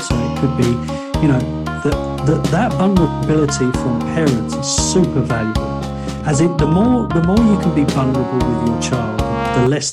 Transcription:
0.10 D#2 C#4, kick, crash
0.36 C4, ride
0.62 snare, ride
0.88 C#4, ride
1.14 D#2 D#4, kick, ride
1.40 ride
1.66 F4, ride
1.92 C#2 C#4, kick, ride
2.18 C4, ride
2.44 snare, ride
2.70 C#4, snare, ride
2.96 C#2 D#4, kick, ride
3.23 ride
3.48 F4, ride
3.74 D#2 C#4, kick, ride
4.00 C4, ride
4.27 snare, ride
4.52 C#4, ride
4.78 D#2 D#4, kick, ride
5.04 ride
5.30 F4, ride
5.55 C#2 C#4, kick, ride
5.81 C4, snare
6.07 snare
6.20 high tom
6.33 C#4, high tom
6.59 C#2 D#4, kick, mid tom
6.72 mid tom
6.85 mid tom
7.10 F4, floor tom
7.24 floor tom
7.37 D#2 D#3 C#4, kick, ride
7.63 C4, ride
7.88 G#3, snare, ride
8.14 F#3 C#4, ride
8.40 D#2 D#4, kick, ride
8.66 F3, ride
8.92 F#3 F4, snare, ride
9.18 C#2 A#3 C#4, kick, ride
9.45 C4, ride

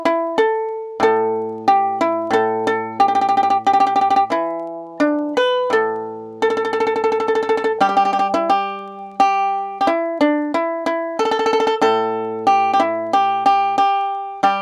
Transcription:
0.05 E4
0.38 A4
1.00 A2 A4
1.68 G4
2.01 E4
2.30 A2 A4
2.67 A4
3.00 G4
3.08 G4
3.15 G4
3.21 G4
3.29 G4
3.37 G4
3.43 G4
3.50 G4
3.67 G4
3.73 G4
3.80 G4
3.87 G4
3.96 G4
4.01 G4
4.10 G4
4.16 G4
4.30 E3 E4
5.00 D4
5.37 B4
5.70 A2 A4
6.42 A4
6.50 A4
6.57 A4
6.65 A4
6.73 A4
6.80 A4
6.87 A4
6.96 A4
7.04 A4
7.12 A4
7.20 A4
7.28 A4
7.35 A4
7.43 A4
7.49 A4
7.57 A4
7.64 A4
7.80 G3 G4
7.89 G4
7.97 G4
8.05 G4
8.13 G4
8.19 G4
8.34 E4
8.50 G4
9.20 G4
9.81 G4
9.87 E4
10.21 D4
10.54 E4
10.86 E4
11.19 A4
11.25 A4
11.31 A4
11.39 A4
11.46 A4
11.53 A4
11.60 A4
11.67 A4
11.81 A2 A4
12.47 G4
12.74 G4
12.80 E4
13.13 G4
13.46 G4
13.78 G4
14.43 G3 G4

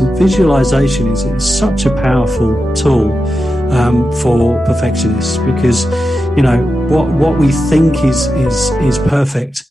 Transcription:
Already playing: B1 F#3 B3 D4 F#4 B4 D5
0.33 G1 G3 B4
1.85 C#5
2.11 B4
2.36 D2 A3 A4
2.62 G4
3.38 F#4
3.89 A4
4.39 E2 G3 B3 E4 F#4 B4 E5
5.92 B4
6.17 G4
6.43 B1 F#3 B3 D4 F#4 D5
6.68 E4
7.44 D4
7.95 D5
8.21 C#5
8.46 G1 G3 D4 B4
8.72 A4

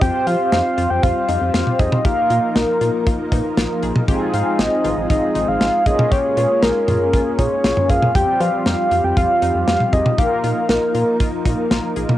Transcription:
0.01 F2 G3 C4 F4 G4 C5 G5, kick, closed hi-hat
0.27 F3 F4 F5, closed hi-hat
0.52 F2 D#4 F5, snare, closed hi-hat
0.78 F2 F4, closed hi-hat
0.90 F2 G5
1.03 F2 F4 F5, kick, closed hi-hat
1.28 F2 D#4, closed hi-hat
1.41 F2
1.54 F2 F4 F5, snare, closed hi-hat
1.67 mid tom
1.79 F2 G#4 D#5, kick, closed hi-hat
1.92 mid tom
2.05 A#1 F3 A#3 D#4 F4 G4 A#4 F5, kick, closed hi-hat
2.30 A#2 F4, closed hi-hat
2.56 A#1 D#4 A#4, snare, closed hi-hat
2.81 A#2 F4, closed hi-hat
3.07 A#1 F4, kick, closed hi-hat
3.32 A#2 D#4, kick, closed hi-hat, cowbell
3.57 A#1 F4, snare, closed hi-hat
3.83 A#1 G#4, closed hi-hat
3.96 mid tom
4.08 G#1 G#3 C4 D#4 F4 G4 G#4, kick, closed hi-hat
4.34 G#2 F4 F5, closed hi-hat
4.59 G#1 D#4 D#5, snare, closed hi-hat
4.84 G#1 F4, closed hi-hat, cowbell
4.97 G#1
5.10 G#1 F4 D#5, kick, closed hi-hat
5.35 G#1 D#4, closed hi-hat
5.48 G#1 F5
5.61 G#1 F4, snare, closed hi-hat
5.86 A#1 A#3 C#4 F4 G#4 D#5, kick, closed hi-hat
5.99 mid tom
6.12 A#1 G4 C#5, kick, closed hi-hat
6.37 A#2 F4, closed hi-hat, cowbell
6.63 A#1 D#4 A#4, snare, closed hi-hat
6.88 A#2 F4, closed hi-hat, mid tom
7.13 A#1 F4, kick, closed hi-hat
7.39 A#2 D#4 C#5, kick, closed hi-hat
7.64 A#1 F4, snare, closed hi-hat
7.77 mid tom
7.89 A#1 G#4 F5, kick, closed hi-hat, cowbell
8.02 mid tom
8.15 F2 F3 G3 C4 F4 G4 G5, kick, closed hi-hat
8.40 F3 F4 F5, closed hi-hat, cowbell
8.66 F2 D#4 F5, snare, closed hi-hat
8.91 F2 F4, closed hi-hat
9.04 F2 G5
9.17 F2 F4 F5, kick, closed hi-hat
9.42 F2 D#4, closed hi-hat
9.55 F2
9.67 F2 F4 F5, snare, closed hi-hat
9.80 mid tom
9.93 F2 G#4 D#5, kick, closed hi-hat
10.06 mid tom
10.18 A#1 F3 A#3 D#4 F4 G4 A#4 F5, kick, closed hi-hat
10.44 A#2 F4, closed hi-hat
10.69 A#1 D#4 A#4, snare, closed hi-hat
10.95 A#2 F4, closed hi-hat
11.20 A#1 F4, kick, closed hi-hat
11.45 A#2 D#4, kick, closed hi-hat
11.71 A#1 F4, snare, closed hi-hat
11.96 A#1 G#4, closed hi-hat
12.09 mid tom

